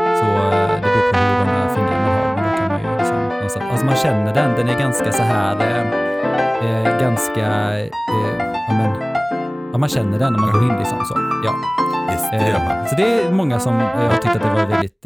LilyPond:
<<
  \new Staff \with { instrumentName = "Grand piano" } { \time 4/4 \key c \major \tempo 4 = 194 <f f' f''>4 <a a' c''>8 <f f' f''>4 <b b' d''>4 <g g' g''>8~ | <g g' g''>8 <c a' e''>4 <a a' c''>8 <f f' f''>8 <a a' c''>4 <f f' f''>8 | <f f' f''>4 <a a' c''>8 <f f' f''>4 <b b' d''>4 <g g' g''>8 | <ees' ees''>8 <g' c'' e'' g''>8 <e' a' c'' e''>4 <f' c'' d'' f''>4 <d' f' a' d''>4 |
<c' f' a' b' c''>8 <g' g''>8 <ees' ees''>4 <f' b' d'' f''>4 <d' g' b' d''>4 | <e' a' c'' ees'' e''>8 <g' c'' e'' fis'' g''>8 <e' a' c'' e''>4 <f' c'' d'' f''>4 <d' f' a' d''>4~ | <d' f' a' d''>8 r4 bes''8 b''8 d''8 f''8 a''8 | g''8 c''8 e''8 f''4 r4. |
r4 e'''8 des'''8 d'''8 f''8 a''8 d'''8 | e'''8 d'''8 c'''8 b''8 c'''8 a''8 f''8 g''8 | a''8 g''8 f''8 e''8 f''8 b'8 r4 | r8 <c' c'' e''>4 <a a' c''>8 <f f' f''>8 <a a' c''>4 <f f' f''>8 | }
  \new Staff \with { instrumentName = "Grand piano" } { \clef bass \time 4/4 \key c \major r1 | r1 | r1 | <c e a>8 r4. <d f c'>8 r4. |
<f a>2 <g, f b>4. r8 | <c e a>8 r4. <d f c'>8 r4. | <f a c'>8 r4. <g, f b>4. r8 | <c e a>4. r8 <d f c'>2 |
<f a c'>4. r8 <g, f b>4. r8 | <c e a>4. r8 <d f c'>4. r8 | <f a c'>4. r8 <g b f'>2 | r1 | }
  \new Staff \with { instrumentName = "Trombone" } { \time 4/4 \key c \major a'4. a'8 a'8 b'4 b8~ | b8 b4 c'2 e'8~ | e'8 d'8 c'8 b2 r8 | r1 |
r1 | r1 | r1 | r1 |
r1 | r1 | r2. r8 b8 | c'4 d'8 e'8 f'8 d'8 e'8 e'8 | }
>>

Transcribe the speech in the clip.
Så eh, det beror på hur långa fingrar man har, men då kan man ju liksom någonstans, alltså man känner den, den är ganska så här, eh, eh, ganska, eh, ja men, ja man känner den när man Ja. går in liksom så. Ja. Yes, det gör Eh, man. Så det är många som eh, har tyckt att det var väldigt